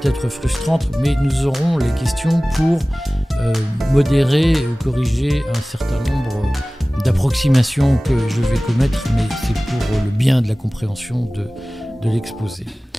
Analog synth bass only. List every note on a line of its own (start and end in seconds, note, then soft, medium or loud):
0.06 0.14 G1 loud
0.43 0.61 F1 medium
0.81 0.98 G1 loud
1.06 1.23 A1 loud
1.81 1.98 C2 loud
2.06 2.14 F1 loud
2.43 2.61 E1 loud
2.81 2.98 F1 loud
3.06 3.23 G1 loud
3.81 3.98 F1 loud
4.06 4.14 A#1 loud
4.43 4.61 A1 medium
4.81 4.98 A#1 medium
5.06 5.23 C2 loud
5.81 5.98 A1 medium
6.05 6.14 D2 loud
6.43 6.61 C2 medium
6.81 6.98 D2 loud
7.06 7.23 F#2 medium
7.81 7.98 D2 medium
8.06 8.14 G1 loud
8.43 8.61 F1 medium
8.81 8.98 G1 loud
9.06 9.23 A1 loud
9.31 9.36 A#1 soft
9.43 9.52 A#1 loud
9.56 9.64 G1 medium
9.81 9.89 G1 medium
9.93 10.02 F1 medium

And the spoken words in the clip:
être frustrante, mais nous aurons les questions pour euh, modérer ou corriger un certain nombre d'approximations que je vais commettre, mais c'est pour le bien de la compréhension de, de l'exposé.